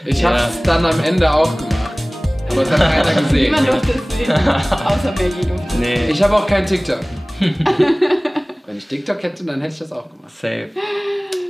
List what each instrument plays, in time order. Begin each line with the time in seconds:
0.11 fingered electric bass A#1, analog polysynth D#3 G#3 A#3 F4, synth arpeggio sound G#3, string section A#3 D#4 F4 G#4, vibraphone F5, kick, closed hi-hat, tambourine
0.26 synth arpeggio sound A#3, closed hi-hat
0.38 fingered electric bass A#2, synth arpeggio sound D#4, muted clean electric guitar stroke, open hi-hat, tambourine
0.45 vibraphone D#5
0.52 synth arpeggio sound G#3, vibraphone D5, muted clean electric guitar stroke, muted fingered electric bass stroke, closed hi-hat, tambourine
0.65 fingered electric bass A#1, synth arpeggio sound A#3, kick, snare, closed hi-hat, tambourine
0.79 synth arpeggio sound D#4, clean electric guitar F4 G#4 A#4 C5, closed hi-hat
0.91 fingered electric bass A#2, synth arpeggio sound G#3, vibraphone D#5, open hi-hat, tambourine, high woodblock
1.06 synth arpeggio sound A#3, closed hi-hat, tambourine
1.18 fingered electric bass A#1, synth arpeggio sound D#4, kick, closed hi-hat, tambourine
1.33 synth arpeggio sound G#3, closed hi-hat
1.44 fingered electric bass A#2, analog polysynth D#3 G#3 A#3 F4, synth arpeggio sound A#3, clean electric guitar F4 G#4 A#4 D#5, open hi-hat, tambourine
1.59 synth arpeggio sound D#4, vibraphone F5, muted fingered electric bass stroke, closed hi-hat, tambourine
1.71 fingered electric bass A#1, synth arpeggio sound G#3, kick, snare, closed hi-hat, tambourine
1.86 synth arpeggio sound A#3, closed hi-hat, high woodblock
1.98 fingered electric bass A#2, synth arpeggio sound D#4, vibraphone D#5, open hi-hat, tambourine
2.12 synth arpeggio sound G#3, clean electric guitar F4 G#4 A#4 D#5, open hi-hat, tambourine
2.23 fingered electric bass G#1, analog polysynth C3 G#3 A#3 G5, synth arpeggio sound G3, string section G#3 A#4 C5 G5, vibraphone C5, kick, closed hi-hat, tambourine
2.39 synth arpeggio sound G#3, closed hi-hat
2.50 fingered electric bass G#2, synth arpeggio sound A#3, muted clean electric guitar stroke, open hi-hat, tambourine
2.65 synth arpeggio sound G3, muted clean electric guitar stroke, muted fingered electric bass stroke, closed hi-hat, tambourine
2.77 fingered electric bass G#1, kick, snare, closed hi-hat, tambourine
2.91 synth arpeggio sound A#3, clean electric guitar G4 G#4 A#4 C5, kick, closed hi-hat
3.04 fingered electric bass G#2, synth arpeggio sound G3, vibraphone D5, open hi-hat, tambourine, high woodblock
3.18 synth arpeggio sound G#3, closed hi-hat, tambourine
3.30 fingered electric bass G#1, synth arpeggio sound A#3, vibraphone C5, kick, closed hi-hat, tambourine
3.45 analog polysynth C3 G#3 A#3 G#4, synth arpeggio sound G3, closed hi-hat
3.56 fingered electric bass G#2, synth arpeggio sound G#3, clean electric guitar G4 G#4 A#4 C5, open hi-hat, tambourine
3.71 analog polysynth C3 G#3 A#3, synth arpeggio sound A#3, muted fingered electric bass stroke, closed hi-hat, tambourine
3.83 fingered electric bass G#1, kick, snare, closed hi-hat, tambourine
3.98 synth arpeggio sound G#3, closed hi-hat, high woodblock
4.09 fingered electric bass F1, analog polysynth F3 G#3 D#4 G4, string section G#3 D#4 F4, synth arpeggio sound C4, clean electric guitar F4 G4 G#4 D#5, open hi-hat, tambourine
4.25 synth arpeggio sound G3, open hi-hat, tambourine
4.31 vibraphone G5
4.36 fingered electric bass F2, analog polysynth F3 G#3 D#4 G5, synth arpeggio sound G3, vibraphone F5, kick, closed hi-hat, tambourine
4.51 synth arpeggio sound G#3, closed hi-hat
4.62 fingered electric bass F1, synth arpeggio sound C4, muted clean electric guitar stroke, open hi-hat, tambourine
4.77 synth arpeggio sound G3, vibraphone D5, muted clean electric guitar stroke, muted fingered electric bass stroke, closed hi-hat, tambourine
4.90 fingered electric bass F2, synth arpeggio sound G#3, kick, snare, closed hi-hat, tambourine
5.04 synth arpeggio sound C4, clean electric guitar F4 G4 G#4 D#5, closed hi-hat
5.16 fingered electric bass F1, synth arpeggio sound G3, vibraphone D#5, open hi-hat, tambourine, high woodblock
5.31 synth arpeggio sound G#3, closed hi-hat, tambourine
5.43 fingered electric bass F2, synth arpeggio sound C4, kick, closed hi-hat, tambourine
5.58 synth arpeggio sound G3, closed hi-hat
5.68 fingered electric bass F1, analog polysynth F3 G#3 D#4 G5, synth arpeggio sound G#3, clean electric guitar F4 G4 G#4 D#5, open hi-hat, tambourine
5.84 synth arpeggio sound C4, vibraphone F5, muted fingered electric bass stroke, closed hi-hat, tambourine
5.96 fingered electric bass F2, synth arpeggio sound G3, kick, snare, closed hi-hat, tambourine
6.11 synth arpeggio sound G#3, closed hi-hat, high woodblock
6.22 fingered electric bass F1, synth arpeggio sound C4, vibraphone D#5, open hi-hat, tambourine
6.36 synth arpeggio sound G3, clean electric guitar F4 G4 G#4 D#5, open hi-hat, tambourine
6.49 fingered electric bass D#2, synth arpeggio sound G3, analog polysynth C4 D#4 G4, string section D#4 C5 F5 G5, kick, closed hi-hat, tambourine
6.64 synth arpeggio sound A#3, closed hi-hat
6.75 fingered electric bass A#1, synth arpeggio sound C4, muted clean electric guitar stroke, open hi-hat, tambourine
6.89 synth arpeggio sound G3, muted clean electric guitar stroke, muted fingered electric bass stroke, closed hi-hat, tambourine
7.02 fingered electric bass D#2, synth arpeggio sound A#3, vibraphone F5, kick, snare, closed hi-hat, tambourine
7.16 synth arpeggio sound C4, clean electric guitar F4 G4 C5 D#5, kick, closed hi-hat
7.29 fingered electric bass A#1, synth arpeggio sound G3, open hi-hat, tambourine, high woodblock
7.43 synth arpeggio sound A#3, closed hi-hat, tambourine
7.49 vibraphone G#5
7.55 fingered electric bass D#2, synth arpeggio sound C4, vibraphone G5, kick, closed hi-hat, tambourine
7.69 analog polysynth F3 C4 D#4 A#4, synth arpeggio sound G3, closed hi-hat
7.81 fingered electric bass A#1, clean electric guitar F4 G4 C5 D#5, synth arpeggio sound G4, open hi-hat, tambourine
7.96 analog polysynth F3 C4 D#4 A#4, synth arpeggio sound G4, muted fingered electric bass stroke, closed hi-hat, tambourine
8.08 fingered electric bass D#2, synth arpeggio sound C4, clean electric guitar D#5, vibraphone F5, kick, snare, closed hi-hat, tambourine
8.23 synth arpeggio sound C4, closed hi-hat, high woodblock
8.35 fingered electric bass A#1, analog polysynth F3 C4 D#4 G4, synth arpeggio sound A#3, clean electric guitar G5, open hi-hat, tambourine
8.49 synth arpeggio sound A#3, clean electric guitar F4 G4 C5 D#5, open hi-hat, tambourine